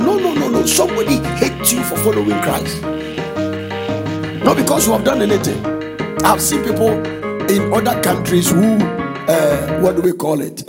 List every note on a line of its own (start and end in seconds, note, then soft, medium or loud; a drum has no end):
0.00 0.48 G#1 medium
0.00 0.29 D#3 medium
0.00 0.30 D#4 medium
0.00 0.30 D#5 medium
0.00 high bongo medium
0.00 high conga soft
0.00 long guiro medium
0.18 high bongo soft
0.18 high conga soft
0.18 high timbale medium
0.36 0.50 G#3 medium
0.36 0.51 G#4 medium
0.36 0.51 A#4 medium
0.36 high bongo medium
0.36 high conga medium
0.36 high timbale medium
0.36 short guiro medium
0.53 1.02 D#2 medium
0.53 0.82 D#3 medium
0.53 0.83 D#4 medium
0.53 0.83 D#5 medium
0.53 high bongo soft
0.53 high conga soft
0.53 short guiro medium
0.71 high bongo medium
0.71 high conga soft
0.71 high timbale medium
0.71 long guiro medium
0.89 1.03 G#3 medium
0.89 1.03 G#4 medium
0.89 1.04 A#4 medium
0.89 high conga soft
0.89 high timbale medium
1.06 1.88 C#2 medium
1.06 1.21 D#3 medium
1.06 1.21 D#4 medium
1.06 1.21 D#5 medium
1.06 high bongo soft
1.06 low bongo medium
1.06 high conga soft
1.06 low timbale medium
1.06 short guiro medium
1.24 1.53 F3 medium
1.24 1.53 F4 medium
1.24 1.54 F5 medium
1.24 high bongo soft
1.24 high conga medium
1.24 high timbale medium
1.24 short guiro medium
1.42 high bongo medium
1.42 high conga soft
1.42 high timbale medium
1.42 long guiro medium
1.59 1.74 G#3 medium
1.59 1.74 G#4 medium
1.59 1.74 C#5 medium
1.59 high bongo soft
1.59 high conga soft
1.77 1.91 F3 medium
1.77 1.92 F4 medium
1.77 1.92 F5 medium
1.77 high bongo medium
1.77 high conga medium
1.77 high timbale medium
1.77 short guiro medium
1.95 2.44 G#1 medium
1.95 2.24 G#3 medium
1.95 2.24 G#4 medium
1.95 2.24 C#5 medium
1.95 high bongo soft
1.95 high conga soft
1.95 short guiro medium
2.12 high bongo medium
2.12 high conga soft
2.12 high timbale medium
2.12 long guiro medium
2.30 2.45 F3 medium
2.30 2.45 F4 medium
2.30 2.45 F5 medium
2.30 high conga soft
2.30 high timbale medium
2.47 3.30 D#2 medium
2.47 2.76 G#3 medium
2.47 2.77 G#4 medium
2.47 2.77 C#5 medium
2.47 high bongo soft
2.47 low bongo medium
2.47 high conga medium
2.47 low timbale medium
2.47 short guiro medium
2.65 high bongo soft
2.65 high conga medium
2.65 high timbale medium
2.65 short guiro medium
2.83 3.12 D#3 medium
2.83 3.12 D#4 medium
2.83 3.12 D#5 medium
2.83 high bongo medium
2.83 high conga soft
2.83 long guiro medium
3.00 high bongo soft
3.00 high conga soft
3.00 high timbale medium
3.18 3.32 G3 medium
3.18 3.33 G4 medium
3.18 3.33 A#4 medium
3.18 high bongo medium
3.18 high conga medium
3.18 high timbale medium
3.18 short guiro medium
3.35 3.85 G2 medium
3.35 3.64 D#3 medium
3.35 3.65 D#4 medium
3.35 3.65 D#5 medium
3.35 high bongo soft
3.35 high conga soft
3.35 short guiro medium
3.52 high bongo medium
3.52 high conga soft
3.52 high timbale medium
3.52 long guiro medium
3.70 3.85 G3 medium
3.70 3.85 G4 medium
3.70 3.85 A#4 medium
3.70 high conga soft
3.70 high timbale medium
3.88 4.70 G#2 medium
3.88 4.03 D#3 medium
3.88 4.03 D#4 medium
3.88 4.03 D#5 medium
3.88 high bongo soft
3.88 low bongo medium
3.88 high conga soft
3.88 low timbale medium
3.88 short guiro medium
4.05 4.35 D#3 medium
4.05 4.35 D#4 medium
4.05 4.35 D#5 medium
4.05 high bongo soft
4.05 high conga medium
4.05 high timbale medium
4.05 short guiro medium
4.23 high bongo medium
4.23 high conga medium
4.23 high timbale medium
4.23 long guiro medium
4.35 high conga medium
4.41 4.55 G#3 medium
4.41 4.56 G#4 medium
4.41 4.56 C5 medium
4.41 high bongo soft
4.47 high conga loud
4.58 4.73 D#3 medium
4.58 4.73 D#4 medium
4.58 4.73 D#5 medium
4.58 high bongo medium
4.58 high conga medium
4.58 high timbale medium
4.58 short guiro medium
4.76 5.25 C2 medium
4.76 5.05 G#3 medium
4.76 5.05 G#4 medium
4.76 5.05 C5 medium
4.76 high bongo soft
4.76 high timbale medium
4.76 short guiro medium
4.82 low conga loud
4.94 high bongo medium
4.94 high timbale medium
4.94 long guiro medium
5.06 low conga medium
5.11 5.26 D#3 medium
5.11 5.26 D#4 medium
5.11 5.26 D#5 medium
5.29 6.11 G#1 medium
5.29 5.58 G#3 medium
5.29 5.58 G#4 medium
5.29 5.58 C5 medium
5.29 high bongo soft
5.29 low bongo medium
5.29 low timbale medium
5.29 short guiro medium
5.41 low conga medium
5.47 high bongo soft
5.47 low timbale medium
5.47 short guiro medium
5.53 low conga medium
5.63 5.93 D#3 medium
5.63 5.93 D#4 medium
5.63 5.93 D#5 medium
5.63 high bongo medium
5.63 high conga soft
5.81 high bongo soft
5.81 high conga soft
5.81 high timbale medium
5.99 6.14 G#3 medium
5.99 6.14 G#4 medium
5.99 6.14 A#4 medium
5.99 high bongo medium
5.99 high conga medium
5.99 high timbale medium
6.16 6.66 D#2 medium
6.16 6.45 D#3 medium
6.16 6.46 D#4 medium
6.16 6.46 D#5 medium
6.16 high bongo soft
6.16 high conga soft
6.34 high bongo medium
6.34 high conga soft
6.34 high timbale medium
6.52 6.66 G#3 medium
6.52 6.66 G#4 medium
6.52 6.67 A#4 medium
6.52 high conga soft
6.52 high timbale medium
6.69 7.52 G#1 medium
6.69 6.84 D#3 medium
6.69 6.84 D#4 medium
6.69 6.84 D#5 medium
6.69 high bongo soft
6.69 low bongo medium
6.69 high conga soft
6.87 7.16 D#3 medium
6.87 7.16 D#4 medium
6.87 7.16 D#5 medium
6.87 high bongo soft
6.87 high conga medium
6.87 high timbale medium
7.05 high bongo medium
7.05 high conga soft
7.05 high timbale medium
7.22 7.37 G#3 medium
7.22 7.37 G#4 medium
7.22 7.37 C#5 medium
7.22 high bongo soft
7.22 high conga soft
7.40 7.55 D#3 medium
7.40 7.55 D#4 medium
7.40 7.55 D#5 medium
7.40 high bongo medium
7.40 high conga medium
7.40 high timbale medium
7.57 8.06 G#1 medium
7.57 7.87 G#3 medium
7.57 7.87 G#4 medium
7.57 7.87 C#5 medium
7.57 high bongo soft
7.57 high conga soft
7.75 high bongo medium
7.75 high conga soft
7.75 low conga medium
7.75 high timbale medium
7.92 8.07 D#3 medium
7.92 8.08 D#4 medium
7.92 8.08 D#5 medium
7.92 high conga soft
7.92 low conga medium
7.92 high timbale medium
8.10 8.93 A#1 medium
8.10 8.39 G#3 medium
8.10 8.39 G#4 medium
8.10 8.39 C#5 medium
8.10 high bongo soft
8.10 low bongo medium
8.10 high conga medium
8.10 low timbale medium
8.27 high bongo soft
8.27 high conga medium
8.27 high timbale medium
8.45 8.74 C#3 medium
8.45 8.75 C#4 medium
8.45 8.75 C#5 medium
8.45 high bongo medium
8.45 high conga soft
8.62 high bongo soft
8.62 high conga soft
8.62 high timbale medium
8.80 8.95 F3 medium
8.80 8.95 F4 medium
8.80 8.95 A#4 medium
8.80 high bongo medium
8.80 high conga medium
8.80 high timbale medium
8.98 9.47 F2 loud
8.98 9.27 C#3 medium
8.98 9.27 C#4 medium
8.98 9.27 C#5 medium
8.98 high bongo soft
8.98 high conga soft
9.15 high bongo medium
9.15 high conga soft
9.15 high timbale medium
9.33 9.48 F3 medium
9.33 9.48 F4 medium
9.33 9.48 A#4 medium
9.33 high conga soft
9.33 high timbale medium
9.51 10.05 D#2 medium
9.51 9.65 C#3 medium
9.51 9.65 C#4 medium
9.51 9.66 C#5 medium
9.51 high bongo soft
9.51 low bongo medium
9.51 high conga soft
9.68 9.97 D#3 medium
9.68 9.97 D#4 medium
9.68 9.98 D#5 medium
9.68 high bongo soft
9.68 high conga medium
9.68 high timbale medium
9.86 high bongo medium
9.86 high conga soft
9.86 high timbale medium